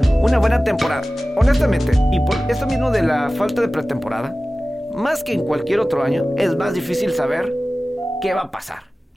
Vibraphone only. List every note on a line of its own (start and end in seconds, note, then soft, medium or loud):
0.06 0.83 E5 loud
0.81 1.19 C#5 medium
1.19 2.66 D5 medium
1.95 2.73 F#5 loud
2.72 3.09 E5 medium
3.09 3.47 D5 medium
3.47 3.85 C#5 medium
3.85 4.19 D5 medium
4.22 4.61 E5 medium
4.60 5.38 D5 medium
5.37 5.75 A#4 medium
5.74 6.13 B4 medium
6.12 6.51 C#5 medium
6.50 6.67 G#4 medium
6.88 7.93 B4 medium
7.97 8.02 F5 medium
8.03 8.40 F#5 medium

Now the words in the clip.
una buena temporada. Honestamente, y por esto mismo de la falta de pretemporada, más que en cualquier otro año, es más difícil saber qué va a pasar.